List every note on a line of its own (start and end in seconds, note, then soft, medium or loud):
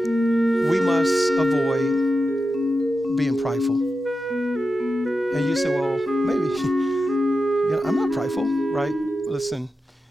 0.00 0.46 A#3 medium
0.00 3.01 A#4 loud
0.54 0.75 F#4 medium
0.79 1.00 C#4 medium
1.04 1.25 F#4 medium
1.29 1.50 C#4 medium
1.54 1.75 G#4 medium
1.78 2.21 C#4 medium
2.28 2.50 G#4 medium
2.54 2.76 C#4 medium
2.80 3.01 A#4 medium
3.04 3.26 C#4 medium
3.30 3.51 G#4 medium
3.55 3.76 C#4 medium
3.80 4.23 B4 medium
4.05 4.58 B4 medium
4.30 4.52 B3 medium
4.55 4.77 F#4 medium
4.55 5.05 A4 medium
4.80 5.02 B3 medium
5.05 5.27 F#4 medium
5.05 5.57 B4 medium
5.31 5.52 C#4 medium
5.56 5.99 F#4 medium
5.56 5.81 C#5 medium
5.82 6.05 A4 medium
6.06 6.28 C#4 medium
6.06 6.54 G#4 medium
6.32 6.53 F#4 medium
6.57 6.78 C#4 medium
6.57 7.10 F#4 medium
6.81 7.03 F#4 medium
7.07 7.28 C#4 medium
7.07 7.83 G#4 medium
7.32 7.75 G#4 medium
7.82 8.04 C#4 medium
7.82 8.06 F#4 medium
8.07 9.55 E4 medium
8.07 8.29 G#4 medium
8.34 8.54 C#4 medium
8.58 8.79 G#4 medium
8.83 9.04 D#4 medium
9.08 9.50 G#4 medium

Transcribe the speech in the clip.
We must avoid being prideful. And you say, well, maybe, you know, I'm not prideful, right? Listen,